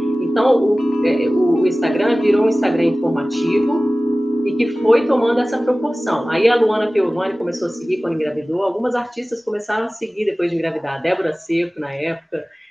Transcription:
0.00 0.69 B3 medium
0.00 0.69 C#4 medium
0.00 0.70 D#4 medium
0.00 0.70 E4 medium
0.00 0.70 G#4 loud
0.78 0.91 B3 loud
0.78 0.92 C#4 medium
0.78 0.92 D#4 medium
0.78 0.93 E4 medium
0.78 0.93 G#4 loud
0.92 1.52 B3 loud
0.92 1.53 C#4 medium
0.92 1.53 D#4 medium
0.92 1.53 E4 medium
0.92 1.53 G#4 loud
1.56 1.86 B3 medium
1.56 1.86 C#4 medium
1.56 1.87 D#4 medium
1.56 1.87 E4 medium
1.56 1.87 G#4 medium
1.88 2.18 B3 medium
1.88 2.18 C#4 medium
1.88 2.19 D#4 medium
1.88 2.19 E4 medium
1.88 2.19 G#4 medium
2.19 3.24 B3 medium
2.19 3.24 C#4 medium
2.19 3.25 D#4 medium
2.19 3.25 E4 medium
2.19 3.25 G#4 loud
3.33 3.46 B3 medium
3.33 3.47 C#4 medium
3.33 3.47 D#4 medium
3.33 3.48 E4 medium
3.33 3.49 G#4 loud
3.47 4.67 B3 loud
3.47 4.67 C#4 medium
3.47 4.68 D#4 medium
3.47 4.68 E4 medium
3.47 4.68 G#4 loud
4.76 8.33 A#3 medium
4.76 8.33 B3 medium
4.76 8.34 D#4 medium
4.76 8.34 G#4 medium
4.76 8.34 A#4 medium

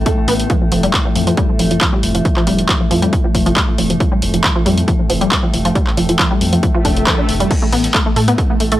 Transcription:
0.00 7.49 A2 medium
0.00 7.49 A3 medium
0.06 0.12 A3 medium
0.06 kick loud
0.06 closed hi-hat medium
0.28 0.43 A1 medium
0.28 0.37 B3 loud
0.28 open hi-hat loud
0.40 closed hi-hat medium
0.50 0.56 F3 medium
0.50 kick loud
0.50 closed hi-hat medium
0.61 0.67 F3 medium
0.72 0.87 F1 loud
0.72 0.75 F3 loud
0.72 open hi-hat loud
0.83 0.91 G3 loud
0.83 closed hi-hat medium
0.94 kick loud
0.94 clap loud
0.94 closed hi-hat medium
1.05 1.11 F3 medium
1.15 1.31 F2 medium
1.15 1.22 F3 medium
1.15 open hi-hat medium
1.27 1.30 F3 loud
1.27 closed hi-hat medium
1.37 1.46 G3 loud
1.37 kick loud
1.37 closed hi-hat medium
1.59 1.75 F1 medium
1.59 1.65 F3 medium
1.59 open hi-hat loud
1.71 1.76 F3 medium
1.71 closed hi-hat medium
1.81 1.85 F3 loud
1.81 kick loud
1.81 clap loud
1.81 closed hi-hat medium
1.93 2.01 G3 loud
2.03 2.19 F1 loud
2.03 open hi-hat medium
2.15 2.20 F3 medium
2.15 closed hi-hat medium
2.25 2.31 F3 medium
2.25 kick loud
2.25 closed hi-hat medium
2.37 2.40 F3 loud
2.37 clap soft
2.47 2.62 F1 loud
2.47 2.56 G3 loud
2.47 open hi-hat loud
2.58 closed hi-hat medium
2.69 2.75 F3 medium
2.69 kick loud
2.69 clap loud
2.69 closed hi-hat medium
2.80 2.86 F3 medium
2.91 3.06 F2 medium
2.91 2.94 F3 loud
2.91 open hi-hat medium
3.02 3.10 G3 loud
3.02 closed hi-hat medium
3.13 kick loud
3.13 closed hi-hat medium
3.24 3.30 F3 medium
3.34 3.50 F1 medium
3.34 3.41 F3 medium
3.34 kick medium
3.34 open hi-hat loud
3.46 3.49 F3 loud
3.46 closed hi-hat medium
3.56 3.65 G3 loud
3.56 kick loud
3.56 clap loud
3.56 closed hi-hat medium
3.78 3.94 F1 loud
3.78 3.84 F3 medium
3.78 open hi-hat medium
3.90 3.95 F3 medium
3.90 closed hi-hat medium
4.00 4.04 F3 loud
4.00 kick loud
4.00 closed hi-hat medium
4.12 4.20 G3 loud
4.22 4.38 F1 loud
4.22 open hi-hat loud
4.34 4.39 F3 medium
4.34 closed hi-hat medium
4.44 4.50 F3 medium
4.44 kick loud
4.44 clap loud
4.44 closed hi-hat medium
4.56 4.59 F3 loud
4.66 4.81 F2 medium
4.66 4.75 G3 loud
4.66 open hi-hat medium
4.78 closed hi-hat medium
4.88 4.94 F3 medium
4.88 kick loud
4.88 closed hi-hat medium
4.99 5.05 F3 medium
5.10 5.25 F1 medium
5.10 5.13 F3 loud
5.10 open hi-hat loud
5.21 5.29 G3 loud
5.21 closed hi-hat medium
5.32 kick loud
5.32 clap loud
5.32 closed hi-hat medium
5.43 5.48 F3 medium
5.53 5.69 F1 loud
5.53 5.59 F3 medium
5.53 open hi-hat medium
5.65 5.68 F3 loud
5.65 closed hi-hat medium
5.75 5.84 G3 loud
5.75 kick loud
5.75 closed hi-hat medium
5.87 clap soft
5.97 6.13 F1 loud
5.97 6.03 F3 medium
5.97 open hi-hat loud
6.09 6.14 F3 medium
6.09 closed hi-hat medium
6.19 6.23 F3 loud
6.19 kick loud
6.19 clap loud
6.19 closed hi-hat medium
6.31 6.39 G3 loud
6.41 6.57 F2 medium
6.41 open hi-hat medium
6.53 6.58 F3 medium
6.53 closed hi-hat medium
6.63 6.69 F3 medium
6.63 kick loud
6.63 closed hi-hat medium
6.63 swell medium
6.75 6.78 F3 loud
6.85 7.00 F1 loud
6.85 6.91 D4 medium
6.85 kick medium
6.85 open hi-hat loud
6.97 closed hi-hat medium
7.07 7.10 F3 loud
7.07 kick loud
7.07 clap loud
7.07 closed hi-hat medium
7.18 7.26 D4 medium
7.29 7.44 F1 medium
7.29 open hi-hat medium
7.40 7.46 G3 loud
7.40 closed hi-hat medium
7.51 8.79 A2 medium
7.51 7.57 A3 medium
7.51 8.79 A3 medium
7.51 kick loud
7.51 closed hi-hat medium
7.51 crash medium
7.62 7.65 A3 loud
7.72 7.88 A1 loud
7.72 7.82 B3 loud
7.72 open hi-hat loud
7.84 closed hi-hat medium
7.94 8.00 A3 medium
7.94 kick loud
7.94 clap loud
7.94 closed hi-hat medium
8.06 8.11 A3 medium
8.16 8.32 A2 medium
8.16 8.20 A3 loud
8.16 open hi-hat medium
8.28 8.36 B3 loud
8.28 closed hi-hat medium
8.38 kick loud
8.38 closed hi-hat medium
8.50 8.55 A3 medium
8.60 8.76 A1 medium
8.60 8.66 A3 medium
8.60 open hi-hat loud
8.72 8.75 A3 loud
8.72 closed hi-hat medium

